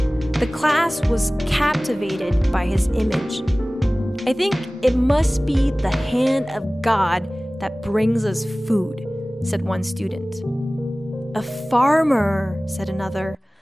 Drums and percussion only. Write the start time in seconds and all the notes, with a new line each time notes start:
0.21 closed hi-hat
0.34 snare, closed hi-hat
0.69 closed hi-hat
1.03 kick, closed hi-hat
1.40 closed hi-hat
1.62 closed hi-hat
1.74 snare, closed hi-hat
2.09 snare, closed hi-hat
2.31 kick, closed hi-hat
2.41 kick, closed hi-hat
2.75 kick, closed hi-hat
3.00 closed hi-hat
3.12 snare, closed hi-hat
3.48 kick, closed hi-hat
3.82 kick, closed hi-hat
4.18 closed hi-hat
4.51 snare, closed hi-hat
4.87 closed hi-hat
5.10 kick, closed hi-hat
5.20 kick, closed hi-hat
5.55 kick, closed hi-hat
5.79 closed hi-hat
5.92 snare, closed hi-hat
6.27 closed hi-hat
6.49 closed hi-hat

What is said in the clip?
The class was captivated by his image. I think it must be the hand of God that brings us food, said one student. A farmer, said another,